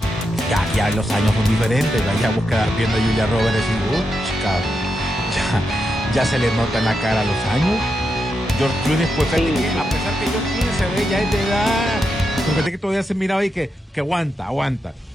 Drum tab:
CC |----------------|----------------|----------------|----------------|
RD |x-x-x-x-x-x-x-x-|x-x-x-x---------|----------------|----------------|
SD |----o--o----o---|----o---o-------|----------------|----------------|
T2 |----------------|------------o---|----------------|----------------|
FT |----------------|--------------o-|----------------|----------------|
BD |o-----o-o-----o-|o-----o---------|----------------|----------------|

CC |----------------|----------------|x---x---x---x---|x---x---x---x---|
RD |----------------|----------------|----------------|----------------|
SD |----------------|----------------|----o-------o---|----o-------o---|
T2 |----------------|----------------|----------------|----------------|
FT |----------------|----------------|----------------|----------------|
BD |----------------|----------------|o-------o-o-----|o-------o-o-----|

CC |x---x---x---x---|
RD |----------------|
SD |----o-------o---|
T2 |----------------|
FT |----------------|
BD |o-------o-o-----|